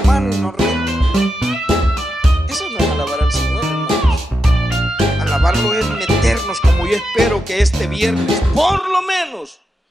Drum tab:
HH |x-x-x-x-x-x-x-x-|x-x-x-x-x-x-x-x-|x-x-x-x-x-x-x-x-|x-x-x-x-x-x-x-x-|
SD |----o--o----o---|----o-------o---|----o-------o---|----o------ooo--|
BD |o------o-----o--|o------o-----o--|o------o-----o--|o------o-----o--|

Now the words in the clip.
mano y nos rinde. Eso no es alabar al Señor, hermanos. Alabarlo es meternos, como yo espero que este viernes, por lo menos,